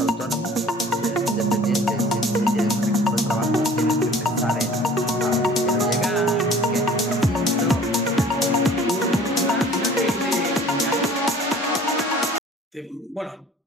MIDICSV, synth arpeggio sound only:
0, 0, Header, 1, 2, 480
1, 0, Start_track
1, 0, Key_signature, -5, "minor"
1, 0, Tempo, 476190
1, 1527, Time_signature, 4, 2, 24, 8
1, 12481, End_track
2, 0, Start_track
2, 0, Title_t, "Synth arpeggio sound"
2, 0, Program_c, 0, 84
2, 86, Note_on_c, 0, 58, 79
2, 136, Note_off_c, 0, 58, 0
2, 210, Note_on_c, 0, 73, 72
2, 257, Note_off_c, 0, 73, 0
2, 326, Note_on_c, 0, 58, 74
2, 444, Note_off_c, 0, 58, 0
2, 449, Note_on_c, 0, 77, 74
2, 497, Note_off_c, 0, 77, 0
2, 566, Note_on_c, 0, 58, 86
2, 649, Note_off_c, 0, 58, 0
2, 690, Note_on_c, 0, 65, 102
2, 768, Note_off_c, 0, 65, 0
2, 805, Note_on_c, 0, 58, 77
2, 856, Note_off_c, 0, 58, 0
2, 929, Note_on_c, 0, 70, 99
2, 1008, Note_off_c, 0, 70, 0
2, 1045, Note_on_c, 0, 58, 80
2, 1129, Note_off_c, 0, 58, 0
2, 1169, Note_on_c, 0, 65, 101
2, 1248, Note_off_c, 0, 65, 0
2, 1286, Note_on_c, 0, 58, 80
2, 1404, Note_off_c, 0, 58, 0
2, 1409, Note_on_c, 0, 73, 75
2, 1457, Note_off_c, 0, 73, 0
2, 1527, Note_on_c, 0, 58, 79
2, 1576, Note_off_c, 0, 58, 0
2, 1650, Note_on_c, 0, 73, 75
2, 1697, Note_off_c, 0, 73, 0
2, 1766, Note_on_c, 0, 58, 78
2, 1884, Note_off_c, 0, 58, 0
2, 1890, Note_on_c, 0, 77, 80
2, 1937, Note_off_c, 0, 77, 0
2, 2006, Note_on_c, 0, 58, 81
2, 2089, Note_off_c, 0, 58, 0
2, 2130, Note_on_c, 0, 65, 98
2, 2208, Note_off_c, 0, 65, 0
2, 2246, Note_on_c, 0, 58, 75
2, 2296, Note_off_c, 0, 58, 0
2, 2369, Note_on_c, 0, 70, 100
2, 2448, Note_off_c, 0, 70, 0
2, 2486, Note_on_c, 0, 58, 80
2, 2569, Note_off_c, 0, 58, 0
2, 2610, Note_on_c, 0, 65, 104
2, 2688, Note_off_c, 0, 65, 0
2, 2727, Note_on_c, 0, 58, 78
2, 2844, Note_off_c, 0, 58, 0
2, 2850, Note_on_c, 0, 73, 79
2, 2897, Note_off_c, 0, 73, 0
2, 2966, Note_on_c, 0, 58, 81
2, 3016, Note_off_c, 0, 58, 0
2, 3090, Note_on_c, 0, 73, 78
2, 3137, Note_off_c, 0, 73, 0
2, 3206, Note_on_c, 0, 58, 77
2, 3324, Note_off_c, 0, 58, 0
2, 3329, Note_on_c, 0, 77, 77
2, 3376, Note_off_c, 0, 77, 0
2, 3446, Note_on_c, 0, 58, 81
2, 3529, Note_off_c, 0, 58, 0
2, 3570, Note_on_c, 0, 66, 102
2, 3648, Note_off_c, 0, 66, 0
2, 3686, Note_on_c, 0, 58, 78
2, 3736, Note_off_c, 0, 58, 0
2, 3810, Note_on_c, 0, 70, 103
2, 3888, Note_off_c, 0, 70, 0
2, 3926, Note_on_c, 0, 58, 75
2, 4009, Note_off_c, 0, 58, 0
2, 4050, Note_on_c, 0, 66, 95
2, 4128, Note_off_c, 0, 66, 0
2, 4166, Note_on_c, 0, 58, 74
2, 4284, Note_off_c, 0, 58, 0
2, 4290, Note_on_c, 0, 75, 77
2, 4337, Note_off_c, 0, 75, 0
2, 4407, Note_on_c, 0, 58, 85
2, 4457, Note_off_c, 0, 58, 0
2, 4530, Note_on_c, 0, 75, 80
2, 4577, Note_off_c, 0, 75, 0
2, 4646, Note_on_c, 0, 58, 78
2, 4764, Note_off_c, 0, 58, 0
2, 4770, Note_on_c, 0, 78, 76
2, 4817, Note_off_c, 0, 78, 0
2, 4886, Note_on_c, 0, 58, 82
2, 4969, Note_off_c, 0, 58, 0
2, 5009, Note_on_c, 0, 66, 105
2, 5088, Note_off_c, 0, 66, 0
2, 5127, Note_on_c, 0, 58, 79
2, 5177, Note_off_c, 0, 58, 0
2, 5250, Note_on_c, 0, 70, 100
2, 5328, Note_off_c, 0, 70, 0
2, 5366, Note_on_c, 0, 58, 82
2, 5449, Note_off_c, 0, 58, 0
2, 5489, Note_on_c, 0, 66, 100
2, 5567, Note_off_c, 0, 66, 0
2, 5606, Note_on_c, 0, 58, 77
2, 5724, Note_off_c, 0, 58, 0
2, 5730, Note_on_c, 0, 75, 75
2, 5777, Note_off_c, 0, 75, 0
2, 5847, Note_on_c, 0, 58, 79
2, 5897, Note_off_c, 0, 58, 0
2, 5971, Note_on_c, 0, 75, 74
2, 6017, Note_off_c, 0, 75, 0
2, 6087, Note_on_c, 0, 58, 75
2, 6204, Note_off_c, 0, 58, 0
2, 6210, Note_on_c, 0, 78, 75
2, 6257, Note_off_c, 0, 78, 0
2, 6327, Note_on_c, 0, 58, 83
2, 6409, Note_off_c, 0, 58, 0
2, 6450, Note_on_c, 0, 66, 104
2, 6528, Note_off_c, 0, 66, 0
2, 6566, Note_on_c, 0, 58, 77
2, 6616, Note_off_c, 0, 58, 0
2, 6689, Note_on_c, 0, 70, 96
2, 6767, Note_off_c, 0, 70, 0
2, 6807, Note_on_c, 0, 58, 82
2, 6889, Note_off_c, 0, 58, 0
2, 6930, Note_on_c, 0, 66, 101
2, 7008, Note_off_c, 0, 66, 0
2, 7046, Note_on_c, 0, 58, 79
2, 7164, Note_off_c, 0, 58, 0
2, 7169, Note_on_c, 0, 75, 76
2, 7217, Note_off_c, 0, 75, 0
2, 7286, Note_on_c, 0, 58, 76
2, 7336, Note_off_c, 0, 58, 0
2, 7410, Note_on_c, 0, 73, 73
2, 7457, Note_off_c, 0, 73, 0
2, 7526, Note_on_c, 0, 58, 73
2, 7644, Note_off_c, 0, 58, 0
2, 7650, Note_on_c, 0, 77, 73
2, 7697, Note_off_c, 0, 77, 0
2, 7767, Note_on_c, 0, 58, 72
2, 7849, Note_off_c, 0, 58, 0
2, 7891, Note_on_c, 0, 65, 92
2, 7968, Note_off_c, 0, 65, 0
2, 8007, Note_on_c, 0, 58, 70
2, 8056, Note_off_c, 0, 58, 0
2, 8129, Note_on_c, 0, 70, 93
2, 8208, Note_off_c, 0, 70, 0
2, 8247, Note_on_c, 0, 58, 80
2, 8297, Note_off_c, 0, 58, 0
2, 8370, Note_on_c, 0, 73, 73
2, 8417, Note_off_c, 0, 73, 0
2, 8486, Note_on_c, 0, 58, 75
2, 8604, Note_off_c, 0, 58, 0
2, 8609, Note_on_c, 0, 77, 71
2, 8656, Note_off_c, 0, 77, 0
2, 8726, Note_on_c, 0, 58, 76
2, 8809, Note_off_c, 0, 58, 0
2, 8849, Note_on_c, 0, 65, 98
2, 8927, Note_off_c, 0, 65, 0
2, 8965, Note_on_c, 0, 58, 77
2, 9015, Note_off_c, 0, 58, 0
2, 9089, Note_on_c, 0, 70, 93
2, 9167, Note_off_c, 0, 70, 0
2, 9206, Note_on_c, 0, 58, 76
2, 9256, Note_off_c, 0, 58, 0
2, 9329, Note_on_c, 0, 73, 71
2, 9377, Note_off_c, 0, 73, 0
2, 9446, Note_on_c, 0, 58, 73
2, 9564, Note_off_c, 0, 58, 0
2, 9569, Note_on_c, 0, 77, 74
2, 9617, Note_off_c, 0, 77, 0
2, 9685, Note_on_c, 0, 58, 74
2, 9769, Note_off_c, 0, 58, 0
2, 9810, Note_on_c, 0, 65, 90
2, 9888, Note_off_c, 0, 65, 0
2, 9926, Note_on_c, 0, 58, 70
2, 9976, Note_off_c, 0, 58, 0
2, 10049, Note_on_c, 0, 70, 95
2, 10127, Note_off_c, 0, 70, 0
2, 10166, Note_on_c, 0, 58, 79
2, 10216, Note_off_c, 0, 58, 0
2, 10291, Note_on_c, 0, 73, 77
2, 10337, Note_off_c, 0, 73, 0
2, 10406, Note_on_c, 0, 58, 77
2, 10524, Note_off_c, 0, 58, 0
2, 10530, Note_on_c, 0, 77, 75
2, 10577, Note_off_c, 0, 77, 0
2, 10645, Note_on_c, 0, 58, 78
2, 10729, Note_off_c, 0, 58, 0
2, 10770, Note_on_c, 0, 65, 101
2, 10848, Note_off_c, 0, 65, 0
2, 10887, Note_on_c, 0, 58, 78
2, 10936, Note_off_c, 0, 58, 0
2, 11011, Note_on_c, 0, 70, 99
2, 11088, Note_off_c, 0, 70, 0
2, 11127, Note_on_c, 0, 58, 82
2, 11176, Note_off_c, 0, 58, 0
2, 11251, Note_on_c, 0, 73, 75
2, 11297, Note_off_c, 0, 73, 0
2, 11367, Note_on_c, 0, 58, 78
2, 11485, Note_off_c, 0, 58, 0
2, 11491, Note_on_c, 0, 77, 77
2, 11537, Note_off_c, 0, 77, 0
2, 11607, Note_on_c, 0, 58, 77
2, 11657, Note_off_c, 0, 58, 0
2, 11731, Note_on_c, 0, 73, 76
2, 11778, Note_off_c, 0, 73, 0
2, 11847, Note_on_c, 0, 58, 76
2, 11965, Note_off_c, 0, 58, 0
2, 11972, Note_on_c, 0, 77, 75
2, 12018, Note_off_c, 0, 77, 0
2, 12087, Note_on_c, 0, 58, 86
2, 12137, Note_off_c, 0, 58, 0
2, 12212, Note_on_c, 0, 73, 78
2, 12258, Note_off_c, 0, 73, 0
2, 12327, Note_on_c, 0, 58, 79
2, 12444, Note_off_c, 0, 58, 0
2, 12481, End_track
0, 0, End_of_file